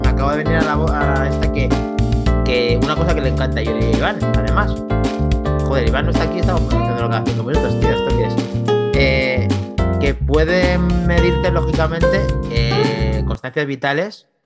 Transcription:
Already playing: tine electric piano A3 D4 G4 C5 F5
0.04 fingered electric bass A#1, kick, closed hi-hat
0.19 closed hi-hat
0.33 muted fingered electric bass stroke, closed hi-hat
0.45 fingered electric bass A1, tine electric piano A3 D4 G4 C5 E5
0.60 snare, closed hi-hat
0.74 fingered electric bass D2
0.87 muted fingered electric bass stroke, kick, closed hi-hat
1.01 fingered electric bass D2, tine electric piano A3 D4 G4 C5 E5, closed hi-hat
1.16 closed hi-hat
1.30 snare, closed hi-hat
1.43 kick, closed hi-hat
1.57 fingered electric bass A#1
1.70 tine electric piano A3 D4 G4 C5 F5, snare, closed hi-hat
1.99 fingered electric bass A#2, kick, open hi-hat
2.12 kick
2.26 fingered electric bass A#1, tine electric piano A3 D4 G4 C5 E5, kick, closed hi-hat
2.55 closed hi-hat
2.69 fingered electric bass A1, closed hi-hat
2.82 snare, closed hi-hat
2.96 fingered electric bass D2, tine electric piano A3 D4 G4 C5 E5, closed hi-hat
3.09 kick, closed hi-hat
3.23 fingered electric bass D2, snare, closed hi-hat
3.37 closed hi-hat
3.52 closed hi-hat
3.65 tine electric piano A3 D4 G4 C5 D5, closed hi-hat
3.80 fingered electric bass A#1, snare
3.93 snare, closed hi-hat
4.08 snare
4.20 fingered electric bass A#2, tine electric piano A3 D4 G4 C5 E5, closed hi-hat
4.34 kick, closed hi-hat
4.47 fingered electric bass A#1, kick, closed hi-hat
4.62 closed hi-hat
4.76 muted fingered electric bass stroke, closed hi-hat
4.90 fingered electric bass A1, tine electric piano A3 D4 G4 C5 F5
5.04 snare, closed hi-hat
5.19 fingered electric bass D2
5.31 muted fingered electric bass stroke, kick, closed hi-hat
5.45 fingered electric bass D2, tine electric piano A3 D4 G4 C5 D5, closed hi-hat
5.59 closed hi-hat
5.73 closed hi-hat
5.87 kick, closed hi-hat
6.03 fingered electric bass A#1
6.14 tine electric piano A3 D4 G4 C5 E5, snare, closed hi-hat
6.42 fingered electric bass A#2, kick, open hi-hat
6.57 kick
6.70 fingered electric bass A#2, tine electric piano G3 C4 F4 A#4 D5, nylon-string guitar F4, kick, closed hi-hat
6.85 closed hi-hat
6.98 fingered electric bass A#2, closed hi-hat
7.12 closed hi-hat
7.26 fingered electric bass A#2, snare, closed hi-hat
7.54 tine electric piano G3 C4 F4 A#4 D5, nylon-string guitar A4, muted fingered electric bass stroke, kick, open hi-hat
7.69 fingered electric bass A#2
7.81 nylon-string guitar A#4, kick, closed hi-hat
7.96 muted fingered electric bass stroke, closed hi-hat
8.10 fingered electric bass A#2, kick, snare, closed hi-hat
8.22 tine electric piano G3 C4 F4 A#4 D5, nylon-string guitar A4
8.37 snare, closed hi-hat
8.52 fingered electric bass A#2, snare, closed hi-hat
8.65 nylon-string guitar G#4, closed hi-hat
8.93 fingered electric bass D2, tine electric piano G#3 C4 F4 A#4 D5, kick, closed hi-hat
9.08 closed hi-hat
9.22 closed hi-hat
9.37 fingered electric bass G2
9.50 snare, closed hi-hat
9.78 fingered electric bass F2, tine electric piano G3 C4 F4 A#4 E5, kick, closed hi-hat
9.93 closed hi-hat
10.06 muted fingered electric bass stroke, kick, closed hi-hat
10.21 fingered electric bass C#2
10.34 kick, closed hi-hat
10.48 tine electric piano F3 A#3 D#4 G#4 C#5, closed hi-hat
10.62 fingered electric bass C#2, tine electric piano A#5, snare, closed hi-hat
10.76 closed hi-hat
10.90 tine electric piano F5, kick, open hi-hat
11.04 fingered electric bass C#2, closed hi-hat
11.18 fingered electric bass C2, tine electric piano D3 G3 C4 F4 A#4, nylon-string guitar A#4, kick, closed hi-hat
11.32 closed hi-hat
11.45 fingered electric bass C2, closed hi-hat
11.60 closed hi-hat
11.73 fingered electric bass C2, snare, closed hi-hat
12.00 tine electric piano D3 G3 C4 F4 A#4, nylon-string guitar C5, muted fingered electric bass stroke, kick, open hi-hat
12.17 fingered electric bass C2
12.29 kick, closed hi-hat
12.43 muted fingered electric bass stroke, snare, closed hi-hat
12.56 fingered electric bass C3, kick, closed hi-hat
12.71 tine electric piano D3 G3 C4 F4 G4, nylon-string guitar A4
12.84 snare, closed hi-hat
12.99 fingered electric bass C2, closed hi-hat
13.13 closed hi-hat

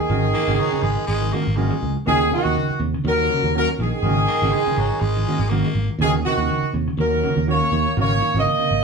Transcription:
Already playing: trombone D#3, horn section G#4
0.09 fingered electric bass G#1, clean electric guitar D#3 C#4 F#4, muted clean electric guitar stroke
0.34 clean electric guitar D#3, baritone saxophone A#3, muted clean electric guitar stroke
0.47 fingered electric bass G#1, clean electric guitar C#3 A#3 C#4 F#4
0.59 baritone saxophone F#3, muted clean electric guitar stroke
0.72 clean electric guitar C#3, muted clean electric guitar stroke, muted fingered electric bass stroke
0.82 fingered electric bass G#1, baritone saxophone G#3
0.97 muted clean electric guitar stroke
1.07 fingered electric bass G#1, baritone saxophone G#3
1.22 clean electric guitar D#3, muted clean electric guitar stroke
1.32 clean electric guitar D#3 G#3 A#3 C#4 F#4, baritone saxophone A#3
1.46 fingered electric bass G#1, muted clean electric guitar stroke
1.56 clean electric guitar D#3 A#3 C#4 F#4, baritone saxophone G#3
1.71 clean electric guitar G#3
1.82 fingered electric bass C#2, muted clean electric guitar stroke
1.96 muted clean electric guitar stroke
2.06 fingered electric bass D#2, clean electric guitar C#3 A#3 C#4 F#4, trombone D#3, horn section G#4
2.19 clean electric guitar D#3
2.30 clean electric guitar C3, trombone D#3, horn section F#4, muted clean electric guitar stroke
2.45 fingered electric bass D#2, clean electric guitar C#4 F#4
2.55 clean electric guitar C#3, muted clean electric guitar stroke
2.69 muted clean electric guitar stroke, muted fingered electric bass stroke
2.79 fingered electric bass D#2, clean electric guitar C3
2.94 clean electric guitar C#3, muted clean electric guitar stroke
3.04 fingered electric bass D#2, clean electric guitar D#3, trombone F#3, horn section A#4
3.19 muted clean electric guitar stroke
3.30 clean electric guitar C#3 A#3 C#4 F#4
3.43 fingered electric bass D#2, muted clean electric guitar stroke
3.55 trombone F#3, clean electric guitar A#3 C#4 F#4, horn section A#4
3.79 fingered electric bass A#1, clean electric guitar D#3, trombone D#3, horn section G#4, muted clean electric guitar stroke
3.94 muted clean electric guitar stroke
4.03 fingered electric bass G#1, clean electric guitar C#3 D#3 A#3 C#4 F#4
4.27 clean electric guitar D#3, baritone saxophone A#3, muted clean electric guitar stroke
4.42 fingered electric bass G#1, clean electric guitar C#3 A#3 C#4 F#4
4.52 baritone saxophone G#3, muted clean electric guitar stroke
4.67 clean electric guitar C#3, muted fingered electric bass stroke, muted clean electric guitar stroke
4.77 fingered electric bass G#1, baritone saxophone F#3
4.92 muted clean electric guitar stroke
5.01 fingered electric bass G#1, baritone saxophone G#3
5.16 clean electric guitar D#3, muted clean electric guitar stroke
5.27 clean electric guitar D#3 A#3 C#4 F#4, muted clean electric guitar stroke
5.39 fingered electric bass G#1, muted clean electric guitar stroke
5.50 clean electric guitar D#3 A#3 C#4 F#4, baritone saxophone A#3
5.66 clean electric guitar G#3
5.75 fingered electric bass G#1, muted clean electric guitar stroke
5.91 muted clean electric guitar stroke
5.99 fingered electric bass D#2, clean electric guitar C#3 D#3 A#3 C#4 F#4, horn section G#4
6.04 trombone D#3
6.14 clean electric guitar D#3
6.25 clean electric guitar C3, trombone D#3, horn section F#4, muted clean electric guitar stroke
6.37 fingered electric bass D#2, clean electric guitar A#3 C#4 F#4
6.49 clean electric guitar C#3, muted clean electric guitar stroke
6.62 muted fingered electric bass stroke, muted clean electric guitar stroke
6.73 fingered electric bass D#2, clean electric guitar C3
6.88 clean electric guitar C#3, muted clean electric guitar stroke
6.97 fingered electric bass D#2, clean electric guitar D#3, trombone F#3, horn section A#4
7.13 muted clean electric guitar stroke
7.24 clean electric guitar C#3 D#3 A#3 C#4 F#4
7.37 fingered electric bass D#2, muted clean electric guitar stroke
7.47 clean electric guitar D#3 A#3 C#4 F#4, horn section C#5
7.52 trombone A#3
7.72 fingered electric bass D#2, clean electric guitar D#3
7.86 muted clean electric guitar stroke
7.97 fingered electric bass G#1, clean electric guitar C#3 D#3 A#3 C#4 F#4, trombone A#3
8.01 horn section C#5
8.22 clean electric guitar D#3, muted clean electric guitar stroke
8.34 fingered electric bass G#1, clean electric guitar C#3 A#3 C#4 F#4
8.39 trombone A#3, horn section D#5
8.47 muted clean electric guitar stroke
8.59 clean electric guitar C#3, muted fingered electric bass stroke, muted clean electric guitar stroke
8.71 fingered electric bass G#1

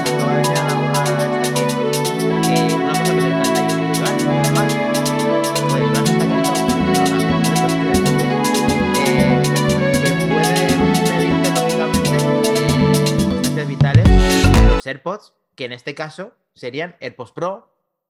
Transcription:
Already playing: string section A3, violin section F#4
0.05 analog polysynth D3 A3 B3 F#4, string section B3 D5, clean electric guitar B4, closed hi-hat, shaker
0.19 shaker
0.30 violin section G#4, clean electric guitar F#5
0.44 clean electric guitar B5, closed hi-hat, shaker
0.55 clean electric guitar B5, closed hi-hat, shaker
0.69 clean electric guitar D5, closed hi-hat, shaker
0.94 clean electric guitar B5, closed hi-hat, shaker
1.05 violin section F#4, closed hi-hat, shaker
1.19 clean electric guitar D5, shaker
1.30 violin section F#4, clean electric guitar F#5
1.44 closed hi-hat, shaker
1.55 violin section B4, clean electric guitar B5, closed hi-hat, shaker
1.69 closed hi-hat, shaker
1.81 violin section A4
1.93 closed hi-hat, shaker
2.04 analog polysynth E3 A3 C#4 F#4, string section A3 F#4 E5, clean electric guitar F#4, closed hi-hat, shaker
2.19 shaker
2.30 violin section E4, clean electric guitar C#5
2.43 clean electric guitar F#5, closed hi-hat, shaker
2.55 clean electric guitar F#5, closed hi-hat, shaker
2.69 clean electric guitar A4, closed hi-hat, shaker
2.80 violin section F#4
2.94 clean electric guitar F#5, closed hi-hat, shaker
3.05 closed hi-hat, shaker
3.19 clean electric guitar A4, shaker
3.30 violin section E4, clean electric guitar C#5
3.44 closed hi-hat, shaker
3.55 clean electric guitar F#5, closed hi-hat, shaker
3.69 closed hi-hat, shaker
3.81 violin section F#4
3.94 closed hi-hat, shaker
4.05 analog polysynth D3 A3 B3 E4, clean electric guitar E4, string section E4 D5, closed hi-hat, shaker
4.19 closed hi-hat, shaker
4.30 violin section G#4, clean electric guitar B4
4.44 clean electric guitar E5, closed hi-hat, shaker
4.55 clean electric guitar E5, closed hi-hat, shaker
4.69 clean electric guitar G#4, closed hi-hat, shaker
4.94 clean electric guitar E5, closed hi-hat, shaker
5.05 violin section A4, closed hi-hat, shaker
5.19 clean electric guitar G#4, closed hi-hat, shaker
5.30 violin section E4, clean electric guitar B4
5.44 closed hi-hat, shaker
5.55 violin section B4, clean electric guitar E5, closed hi-hat, shaker
5.69 closed hi-hat, shaker
5.81 violin section A4
5.95 closed hi-hat, shaker
6.05 analog polysynth E3 A3 C#4 F#4, violin section F#4, clean electric guitar F#4, string section F#4 E5, closed hi-hat, shaker
6.20 shaker
6.30 violin section E4, clean electric guitar C#5
6.44 clean electric guitar F#5, closed hi-hat, shaker
6.55 clean electric guitar F#5, closed hi-hat, shaker
6.68 clean electric guitar A4, closed hi-hat, muted conga, high conga, shaker
6.80 violin section F#4, low conga
6.94 clean electric guitar F#5, closed hi-hat, shaker
7.06 closed hi-hat, shaker
7.19 clean electric guitar A4, muted conga, shaker
7.30 violin section E4, clean electric guitar C#5, high conga
7.44 closed hi-hat, shaker
7.55 clean electric guitar F#5, closed hi-hat, shaker
7.69 closed hi-hat, shaker
7.81 violin section F#4
7.94 closed hi-hat, high conga, low conga, shaker
8.05 analog polysynth D3 A3 B3 F#4, string section D4 B4, clean electric guitar B4, closed hi-hat, shaker
8.19 shaker
8.30 violin section G#4, clean electric guitar F#5
8.44 clean electric guitar B5, closed hi-hat, shaker
8.54 clean electric guitar B5, closed hi-hat, shaker
8.68 clean electric guitar D5, closed hi-hat, muted conga, high conga, shaker
8.80 low conga
8.94 clean electric guitar B5, closed hi-hat, shaker
9.05 violin section F#4, closed hi-hat, shaker
9.18 clean electric guitar D5, low conga, shaker
9.30 violin section F#4, clean electric guitar F#5, high conga
9.44 closed hi-hat, muted conga, shaker
9.55 violin section D5, clean electric guitar B5, closed hi-hat, shaker
9.68 closed hi-hat, low conga, shaker
9.80 violin section C#5
9.94 closed hi-hat, muted conga, high conga, shaker
10.04 analog polysynth E3 A3 C#4 F#4, clean electric guitar F#4, string section F#4 E5, closed hi-hat, shaker
10.20 shaker
10.30 violin section G#4, clean electric guitar C#5
10.43 clean electric guitar F#5, closed hi-hat, shaker
10.55 clean electric guitar F#5, closed hi-hat, shaker
10.68 clean electric guitar A4, closed hi-hat, muted conga, high conga, shaker
10.80 violin section A4, low conga
10.94 clean electric guitar F#5, closed hi-hat, shaker
11.05 closed hi-hat, shaker
11.19 clean electric guitar A4, muted conga, shaker
11.30 violin section E4, clean electric guitar C#5, high conga
11.44 closed hi-hat, shaker
11.55 violin section B4, clean electric guitar F#5, closed hi-hat, shaker
11.69 closed hi-hat, shaker
11.94 closed hi-hat, high conga, low conga, shaker
12.05 analog polysynth D3 A3 B3 E4, clean electric guitar E4, string section E4 D5, violin section A4, closed hi-hat, shaker
12.19 closed hi-hat, shaker
12.30 clean electric guitar B4
12.44 clean electric guitar E5, closed hi-hat, shaker
12.55 clean electric guitar E5, closed hi-hat, shaker
12.68 clean electric guitar G#4, closed hi-hat, muted conga, high conga, shaker
12.80 low conga
12.94 clean electric guitar E5, closed hi-hat, shaker
13.06 closed hi-hat, shaker
13.18 clean electric guitar G#4, closed hi-hat, low conga, shaker
13.30 clean electric guitar B4, high conga
13.44 closed hi-hat, muted conga, shaker
13.81 high tom
13.95 mid tom
14.05 picked electric bass F#2, analog polysynth F#3 C#4 E4 A4, violin section F#4, clean electric guitar F#4, string section A4 F#5 E6, kick, closed hi-hat, crash, shaker
14.19 open hi-hat
14.30 clean electric guitar C#5, open hi-hat, shaker
14.44 picked electric bass F#1, analog polysynth F#3 C#4 E4 A4, clean electric guitar F#5, cross-stick, closed hi-hat, shaker
14.55 picked electric bass A2, violin section B4, clean electric guitar F#5, kick, clap, closed hi-hat, shaker
14.69 clean electric guitar A4

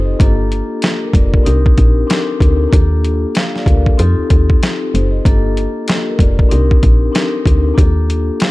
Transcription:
Already playing: fm bass F#1, vibraphone C4 D#4 F4 G4 A4 C5
0.05 vibraphone G4 D#5
0.19 fm bass G1, vibraphone A#3 D4 F4 G4 A4, kick, closed hi-hat
0.52 closed hi-hat
0.82 vibraphone A#3 G4, snare, closed hi-hat
1.03 vibraphone D4 A#4
1.13 fm bass F1, vibraphone F4 D5, kick, closed hi-hat
1.32 vibraphone D4 A#4, kick
1.44 fm bass C2, vibraphone C4 D4 D#4 G4 A#4, closed hi-hat
1.66 kick
1.78 fm bass A#1, kick, closed hi-hat
2.07 vibraphone C4 D4 D#4 G4 A4, snare, closed hi-hat
2.16 vibraphone A#4
2.40 fm bass D2, kick, closed hi-hat
2.69 fm bass D#2, vibraphone A#3 D4 F4 G4 A4, kick
2.73 closed hi-hat
3.05 closed hi-hat
3.35 vibraphone A4 F5, snare, closed hi-hat
3.54 vibraphone F4 D5, snare
3.66 fm bass D2, vibraphone D4 A#4, kick, closed hi-hat
3.86 vibraphone A4, kick
3.97 fm bass F2, vibraphone C4 D#4 F4 G4 A4, closed hi-hat
4.18 fm bass D#2
4.30 fm bass D#2, kick, closed hi-hat
4.50 kick
4.63 snare, closed hi-hat
4.81 vibraphone C4 A4
4.93 fm bass F#1, vibraphone D#4 C5, closed hi-hat
5.11 vibraphone G4 D#5
5.25 fm bass G1, vibraphone A#3 D4 F4 G4 A4, kick, closed hi-hat
5.57 closed hi-hat
5.87 vibraphone A#3 G4, snare, closed hi-hat
6.08 vibraphone D4 A#4
6.19 fm bass F1, vibraphone F4 D5, kick, closed hi-hat
6.37 vibraphone D4 A#4, kick
6.49 fm bass C2, vibraphone C4 D4 D#4 G4 A#4, closed hi-hat
6.71 kick
6.83 fm bass A#1, kick, closed hi-hat
7.12 vibraphone C4 D4 D#4 G4 A4, snare, closed hi-hat
7.22 vibraphone A#4
7.46 fm bass D2, kick, closed hi-hat
7.74 fm bass D#2, vibraphone A#3 D4 F4 G4 A4, kick
7.79 closed hi-hat
8.10 closed hi-hat
8.40 vibraphone A4 F5, snare, closed hi-hat

